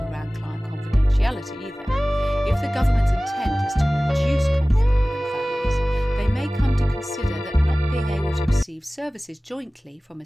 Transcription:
Already playing: tonewheel organ E4 F#4 A4 C5, harmonica E5
0.00 upright bass A1
0.93 upright bass G1, tonewheel organ D4 F4 A4 B4
1.87 upright bass G1, harmonica D5
2.50 upright bass G2
2.54 harmonica F5
2.81 upright bass G1, harmonica F5
3.17 harmonica G5
3.45 upright bass G2
3.76 upright bass D2
3.81 harmonica F5
4.12 harmonica C#5
4.44 harmonica C#5
4.70 upright bass G1, tonewheel organ F4 A4 B4 D5
4.76 harmonica B4
5.64 upright bass G1
6.27 upright bass G2
6.59 upright bass G1
7.23 upright bass G2
7.54 upright bass D2
8.48 upright bass G1, tonewheel organ D4 F4 A4 B4

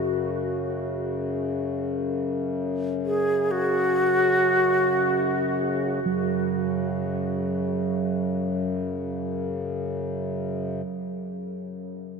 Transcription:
Already playing: harmonium F#2 C#3, xiao F#4
3.06 xiao G#4
3.51 xiao F#4
6.01 harmonium F#2 C#3
6.06 singing bowl F#3

